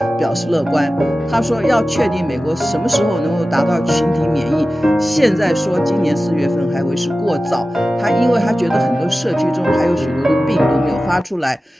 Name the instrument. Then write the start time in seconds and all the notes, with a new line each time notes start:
felt piano
0.00 A#2 C#5 G5
0.33 F3
0.65 C#4 F5
0.98 D#2 G#4 C#5
1.32 A#2
1.64 D#3 C#5
1.96 F2 D#5 G#5
2.27 C3
2.60 G#3 F5
2.92 A#2 F4 C#5
3.25 F3
3.56 A#3 C#5
3.88 D#2 A#4 F5
4.21 A#2
4.51 D#3 D#5
4.83 G#2 D#4 C5
5.16 D#3
5.46 C4 C5
5.76 A#2 C#4 A#4
6.09 F3
6.42 A#2
6.77 F3
7.10 F5
7.27 G5
7.45 G#5
7.75 A#2 A#4 C5 F5
8.07 F3 A#4 C5 F5
8.42 A#3
8.70 C3 C5 D#5 G5
9.06 G3
9.33 D#4 D#5
9.64 F2 D#4 G#4 C5
9.98 C3
10.25 D#3 C#5
10.56 C2 G4 A#4 D#5
10.91 G2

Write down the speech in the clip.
表示乐观。他说要确定美国什么时候能够达到群体免疫，现在说今年四月份还为时过早。他因为他觉得很多社区中还有许多的病毒没有发出来，